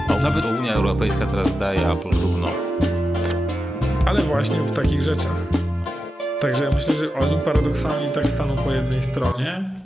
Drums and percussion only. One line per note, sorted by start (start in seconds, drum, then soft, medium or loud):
0.08 snare loud
0.08 closed hi-hat medium
0.29 snare soft
0.43 closed hi-hat medium
0.76 closed hi-hat medium
1.10 closed hi-hat medium
1.29 closed hi-hat soft
1.44 snare loud
1.44 closed hi-hat medium
1.78 open hi-hat medium
2.12 kick loud
2.12 crash medium
2.47 closed hi-hat medium
2.65 closed hi-hat soft
2.81 snare loud
2.81 closed hi-hat medium
3.15 closed hi-hat medium
3.49 closed hi-hat medium
3.83 closed hi-hat medium
4.01 kick medium
4.17 snare loud
4.17 closed hi-hat medium
4.51 closed hi-hat medium
4.71 snare soft
4.84 kick loud
4.84 closed hi-hat medium
5.19 closed hi-hat medium
5.37 closed hi-hat soft
5.53 snare loud
5.53 closed hi-hat medium
5.87 closed hi-hat medium
6.05 closed hi-hat soft
6.20 closed hi-hat medium
6.38 closed hi-hat soft
6.54 closed hi-hat medium
6.72 kick medium
6.72 closed hi-hat soft
6.88 snare loud
6.88 closed hi-hat medium
7.06 closed hi-hat soft
7.22 closed hi-hat medium
7.40 closed hi-hat soft
7.55 kick loud
7.55 closed hi-hat medium
7.89 closed hi-hat medium
8.08 closed hi-hat soft
8.23 snare loud
8.23 closed hi-hat medium
8.57 closed hi-hat medium
8.91 closed hi-hat medium
9.26 closed hi-hat medium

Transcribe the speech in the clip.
A nawet... Unia Europejska teraz daje Apple równo. Ale właśnie w takich rzeczach. No. Także ja myślę, że oni paradoksalnie tak staną po jednej stronie.